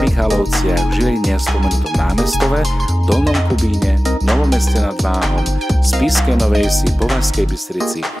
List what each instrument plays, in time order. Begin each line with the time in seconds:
Already playing: ambient pad D#4 C5 A#5
0.07 sub bass F1, kick, closed hi-hat, tambourine
0.22 tambourine
0.30 synth stab A#3 G4 G#4 D#5, ambient pad G#4 G#5, open hi-hat, tambourine
0.45 sub bass F1, tambourine
0.54 clap, closed hi-hat, tambourine
0.69 tambourine
0.77 synth pluck G#5, open hi-hat, tambourine
0.92 synth pluck G#5, cross-stick, tambourine
1.01 closed hi-hat, tambourine
1.16 tambourine
1.24 kick, open hi-hat, tambourine
1.39 closed hi-hat, tambourine
1.47 sub bass C2, synth pluck G#5, clap, closed hi-hat, tambourine
1.63 synth pluck G#5, tambourine
1.71 sub bass C2, open hi-hat, tambourine
1.86 synth pluck G#5, closed hi-hat, tambourine
1.94 sub bass F1, kick, closed hi-hat, tambourine
2.10 open hi-hat, tambourine
2.18 synth stab A#3 G4 G#4 D#5, open hi-hat, tambourine
2.33 sub bass F1, synth pluck G#5, tambourine
2.41 clap, closed hi-hat, tambourine
2.56 tambourine
2.65 synth pluck C6, open hi-hat, tambourine
2.80 synth pluck C6, tambourine
2.88 sub bass F2, closed hi-hat, tambourine
3.03 tambourine
3.12 synth pluck G#5, kick, open hi-hat, tambourine
3.27 synth pluck D#5, cross-stick, closed hi-hat, tambourine
3.35 synth pluck D#5, clap, closed hi-hat, tambourine
3.50 kick, tambourine
3.58 sub bass F2, open hi-hat, tambourine
3.74 closed hi-hat, tambourine
3.82 sub bass C2, kick, closed hi-hat, tambourine
3.97 ambient pad C5, tambourine
4.05 synth stab C4 A#4 D#5, open hi-hat, tambourine
4.20 sub bass C2, tambourine
4.29 clap, closed hi-hat, tambourine
4.44 tambourine
4.52 synth pluck G5, open hi-hat, tambourine
4.67 synth pluck G5, cross-stick, tambourine
4.76 closed hi-hat, tambourine
4.91 tambourine
4.99 kick, open hi-hat, tambourine
5.14 closed hi-hat, tambourine
5.23 sub bass G1, synth pluck G5, clap, closed hi-hat, tambourine
5.38 synth pluck G5, tambourine
5.46 sub bass G1, open hi-hat, tambourine
5.61 synth pluck G5, closed hi-hat, tambourine
5.69 sub bass C2, kick, closed hi-hat, tambourine
5.85 open hi-hat, tambourine
5.93 synth stab C4 A#4 D#5, synth pluck F5, open hi-hat, tambourine
6.08 sub bass C2, tambourine
6.16 clap, closed hi-hat, tambourine
6.31 tambourine
6.40 kick, open hi-hat, tambourine
6.55 synth pluck D#5, tambourine
6.63 sub bass G1, synth pluck G5, closed hi-hat, tambourine
6.78 tambourine
6.87 kick, open hi-hat, tambourine
7.02 cross-stick, closed hi-hat, tambourine
7.10 clap, closed hi-hat, tambourine
7.25 tambourine
7.33 sub bass G1, open hi-hat, tambourine
7.49 closed hi-hat, tambourine
7.57 ambient pad F4, tambourine
7.72 ambient pad G#4, tambourine
7.77 synth stab A#3 F4 G4 G#4 D#5, ambient pad D#5, tambourine
7.95 tambourine
8.03 ambient pad G#5, clap, tambourine